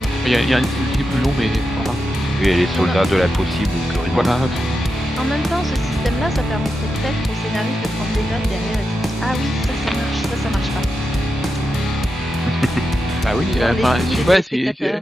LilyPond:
<<
  \new Staff \with { instrumentName = "Analog synth pad" } { \time 4/4 \key cis \phrygian \tempo 4 = 100 <cis' gis' cis''>1 | <e' b' fis''>1 | <d' a' e''>1 | <a e' b'>1 |
<cis' gis' cis''>1 | <e' b' fis''>1 | }
  \new Staff \with { instrumentName = "Overdriven electric guitar" } { \clef bass \time 4/4 \key cis \phrygian <cis, gis, cis>2.~ <cis, gis, cis>8 <cis, gis, cis>8 | <e, b, e>2.~ <e, b, e>8 <e, b, e>8 | <d, a, d>2.~ <d, a, d>8 <d, a, d>8 | <a, e a>2.~ <a, e a>8 <a, e a>8 |
<cis, gis, cis>2.~ <cis, gis, cis>8 <cis, gis, cis>8 | <e, b, e>2.~ <e, b, e>8 <e, b, e>8 | }
  \new Staff \with { instrumentName = "Overdriven electric guitar" } { \clef bass \time 4/4 \key cis \phrygian <cis, gis, cis>1 | <e, b, e>1 | <d, a, d>1 | <a, e a>1 |
<cis, gis, cis>1 | <e, b, e>1 | }
  \new Staff \with { instrumentName = "Picked electric bass" } { \clef bass \time 4/4 \key cis \phrygian cis,,8 cis,8 cis,,8 b,,8 cis,,8 cis,,8 cis,,8 d,,8 | e,,8 e,8 e,,8 d,,8 e,,8 e,,8 e,,8 cis,,8 | d,,8 d,8 d,,8 b,,8 d,,8 d,,8 d,,8 gis,,8 | a,,8 a,8 a,,8 fis,,8 a,,8 a,,8 a,,8 d,8 |
cis,,8 cis,8 cis,,8 b,,8 cis,,8 cis,,8 cis,,8 cis,,8 | e,,8 e,8 e,,8 d,,8 e,,8 e,,8 e,,8 cis,,8 | }
  \new DrumStaff \with { instrumentName = "Drums" } \drummode { \time 4/4 <cymc bd>8 cymc8 <cymc sn>8 <cymc bd>16 sn16 <cymc bd>8 <cymc bd>8 <cymc sn>8 cymc8 | <cymc bd>8 cymc8 <cymc sn>8 <cymc bd>16 sn16 <cymc bd>8 <cymc bd>8 <cymc sn>8 cymc8 | <cymc bd>8 cymc8 <cymc sn>8 <cymc bd>16 sn16 <cymc bd>8 <cymc bd>8 <cymc sn>8 cymc8 | <cymc bd>8 cymc8 <cymc sn>8 <cymc bd>8 <cymc bd>8 <cymc bd>8 <cymc sn>8 cymc8 |
<cymc bd>8 cymc8 <cymc sn>8 <cymc bd>16 sn16 <cymc bd>8 <cymc bd>8 <cymc sn>8 cymc8 | <cymc bd>8 cymc8 <cymc sn>8 <cymc bd>16 sn16 <cymc bd>8 <cymc bd>8 sn16 sn16 sn16 sn16 | }
>>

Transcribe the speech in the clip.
Il y a, il y a un titre plus long, mais c'est pas grave. Oui, et les soldats de l'impossible ou une connerie dans Voilà. En même temps, ce système-là, ça permettrait peut-être aux scénaristes de prendre des notes derrière et de se dire ah oui, ça, ça marche, ça, ça marche pas. Bah oui, euh, enfin, je sais pas, si,